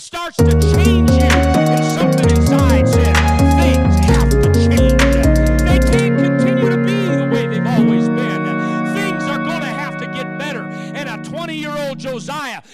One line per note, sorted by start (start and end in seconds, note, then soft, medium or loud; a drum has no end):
0.39 0.73 D#2 loud
0.39 4.04 D#3 medium
0.39 1.07 D#3 loud
0.39 4.04 F#3 medium
0.39 5.89 A#3 medium
0.39 0.58 A#3 medium
0.39 2.21 F#4 medium
0.39 0.58 A#4 loud
0.39 closed hi-hat medium
0.51 closed hi-hat medium
0.62 0.81 G#3 medium
0.62 0.81 G#4 medium
0.62 closed hi-hat medium
0.74 1.07 D#2 loud
0.74 closed hi-hat medium
0.85 2.00 A#3 medium
0.85 1.04 A#3 medium
0.85 1.04 A#4 medium
0.85 closed hi-hat medium
1.08 1.52 D#2 loud
1.08 1.53 D#3 medium
1.08 1.27 C4 medium
1.08 1.27 C5 medium
1.08 2.19 F#5 medium
1.08 closed hi-hat medium
1.20 closed hi-hat medium
1.31 1.50 C#4 medium
1.31 1.50 C#5 medium
1.31 clap loud
1.31 closed hi-hat medium
1.43 closed hi-hat medium
1.54 1.98 D#3 loud
1.54 2.22 D#3 medium
1.54 1.98 D#4 medium
1.54 1.97 D#5 medium
1.54 closed hi-hat medium
1.66 closed hi-hat medium
1.77 closed hi-hat medium
1.89 closed hi-hat medium
2.00 2.22 D#3 loud
2.00 3.16 F#3 medium
2.00 2.20 C4 medium
2.00 2.19 C5 medium
2.13 closed hi-hat soft
2.18 closed hi-hat medium
2.23 2.48 D#2 loud
2.23 2.91 D#3 loud
2.23 2.43 A#3 medium
2.23 4.06 G#4 medium
2.23 2.42 A#4 loud
2.23 closed hi-hat medium
2.29 closed hi-hat medium
2.36 closed hi-hat medium
2.46 2.58 D#3 loud
2.46 2.66 C#4 medium
2.46 2.65 C#5 medium
2.46 closed hi-hat loud
2.59 2.83 D#2 loud
2.59 closed hi-hat medium
2.69 3.85 A#3 medium
2.69 2.89 C4 medium
2.69 2.88 C5 medium
2.69 closed hi-hat medium
2.82 2.92 A#2 loud
2.93 3.37 D#2 loud
2.93 3.38 D#3 medium
2.93 3.36 A#3 medium
2.93 3.36 A#4 medium
2.93 4.04 G#5 medium
2.93 closed hi-hat medium
3.05 closed hi-hat medium
3.16 clap loud
3.16 closed hi-hat medium
3.28 closed hi-hat medium
3.39 3.83 D#2 loud
3.39 4.08 D#3 medium
3.39 3.58 C#4 medium
3.39 3.58 C#5 medium
3.39 closed hi-hat medium
3.51 closed hi-hat medium
3.62 3.81 C4 medium
3.62 3.81 C5 medium
3.62 closed hi-hat medium
3.74 closed hi-hat medium
3.85 4.07 D#2 loud
3.85 4.08 F#3 medium
3.97 closed hi-hat soft
4.03 closed hi-hat medium
4.08 4.42 A#1 loud
4.08 4.76 C#3 loud
4.08 7.74 C#3 medium
4.08 7.73 F3 medium
4.08 4.28 A#3 medium
4.08 7.73 F4 medium
4.08 4.27 A#4 loud
4.08 closed hi-hat medium
4.14 closed hi-hat medium
4.20 closed hi-hat medium
4.31 4.50 G#3 medium
4.31 4.50 G#4 medium
4.31 closed hi-hat medium
4.43 4.76 F2 loud
4.43 closed hi-hat medium
4.54 5.70 A#3 loud
4.54 4.74 A#3 medium
4.54 4.73 A#4 medium
4.54 closed hi-hat medium
4.77 5.22 A#1 loud
4.77 5.22 C#3 medium
4.77 4.97 C4 medium
4.77 4.96 C5 medium
4.77 closed hi-hat medium
4.89 closed hi-hat medium
5.00 5.20 C#4 medium
5.00 5.19 C#5 medium
5.00 clap loud
5.00 closed hi-hat medium
5.13 closed hi-hat medium
5.23 5.68 A#1 loud
5.23 5.91 C#3 medium
5.23 5.67 D#4 medium
5.23 5.67 D#5 medium
5.23 closed hi-hat medium
5.36 closed hi-hat medium
5.47 closed hi-hat medium
5.59 closed hi-hat medium
5.69 5.92 A#1 loud
5.69 6.85 F3 medium
5.69 5.89 C4 medium
5.69 5.88 C5 medium
5.82 closed hi-hat soft
5.87 closed hi-hat medium
5.92 6.61 C#3 medium
5.92 6.12 A#3 medium
5.92 7.75 C4 medium
5.92 6.11 A#4 loud
5.92 closed hi-hat medium
5.99 closed hi-hat medium
6.16 6.35 C#4 medium
6.16 6.35 C#5 medium
6.39 7.54 A#3 medium
6.39 6.58 C4 medium
6.39 6.58 C5 medium
6.62 7.07 C#3 medium
6.62 7.06 A#3 medium
6.62 7.05 A#4 medium
7.08 7.77 C#3 medium
7.08 7.28 C#4 medium
7.08 7.27 C#5 medium
7.31 7.75 A#3 medium
7.31 7.75 A#4 medium
7.55 7.77 F3 medium
7.71 11.36 D#3 medium
7.71 11.40 F#3 medium
7.77 11.42 D#3 medium
7.77 11.42 F#3 medium
7.77 11.42 A#3 medium
7.77 9.12 A#3 medium
7.77 11.44 A#3 medium
7.77 11.42 F#4 medium
7.83 11.48 D#4 loud